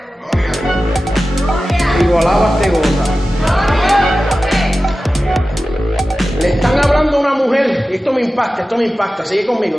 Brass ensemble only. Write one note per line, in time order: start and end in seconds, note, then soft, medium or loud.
0.65 0.78 F#4 loud
0.65 0.78 C#5 medium
0.65 0.78 F#5 loud
1.91 2.04 F#4 medium
1.91 2.04 C#5 medium
1.91 2.04 F#5 medium
2.33 2.40 F#4 medium
2.33 2.40 C#5 medium
2.33 2.40 F#5 medium
3.05 3.14 F#4 medium
3.05 3.14 C#5 medium
3.05 3.14 F#5 medium
4.00 4.13 F#4 loud
4.00 4.13 C#5 medium
4.00 4.13 F#5 loud
5.26 5.39 F#4 medium
5.26 5.39 C#5 medium
5.26 5.39 F#5 medium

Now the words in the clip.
Si lo alabas te goza. Le están hablando a una mujer, y esto me impacta, esto me impacta, sigue conmigo,